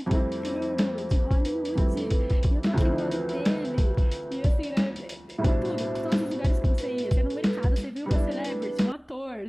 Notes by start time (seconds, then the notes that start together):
0.06 F2 G3
0.11 A3 C4 C5, kick, closed hi-hat
0.16 E4
0.32 closed hi-hat
0.45 closed hi-hat
0.62 closed hi-hat
0.78 snare, closed hi-hat
0.98 closed hi-hat
1.11 kick, closed hi-hat
1.31 kick, closed hi-hat
1.45 B4, closed hi-hat
1.65 closed hi-hat
1.75 F2 G3 A3 C4, kick, closed hi-hat
1.80 E4
1.97 A4, closed hi-hat
2.10 B4, kick, closed hi-hat
2.30 kick, closed hi-hat
2.43 kick, closed hi-hat
2.63 snare, closed hi-hat
2.74 D2 E3 C5
2.78 A3 C4, kick, closed hi-hat
2.82 F3 E4
2.98 closed hi-hat
3.11 B4, closed hi-hat
3.29 closed hi-hat
3.45 snare, closed hi-hat
3.65 closed hi-hat
3.78 kick, closed hi-hat
3.97 kick, closed hi-hat
4.11 closed hi-hat
4.32 closed hi-hat
4.43 D5, kick, closed hi-hat
4.63 closed hi-hat
4.77 snare, closed hi-hat
4.96 closed hi-hat
5.09 closed hi-hat
5.30 closed hi-hat
5.38 A2 G3
5.43 B2 D4 C5, kick, closed hi-hat
5.48 E4
5.65 closed hi-hat
5.78 closed hi-hat
5.95 closed hi-hat
6.12 snare, closed hi-hat
6.31 closed hi-hat
6.44 kick, closed hi-hat
6.64 kick, closed hi-hat
6.78 B4, closed hi-hat
6.98 closed hi-hat
7.11 kick, closed hi-hat
7.30 A4, closed hi-hat
7.44 B4, snare, closed hi-hat
7.63 kick, closed hi-hat
7.76 snare, closed hi-hat
7.96 closed hi-hat
8.06 G3 B3
8.11 D4 D5, kick, closed hi-hat
8.15 E4
8.31 closed hi-hat
8.44 B4, closed hi-hat
8.62 closed hi-hat
8.79 snare, closed hi-hat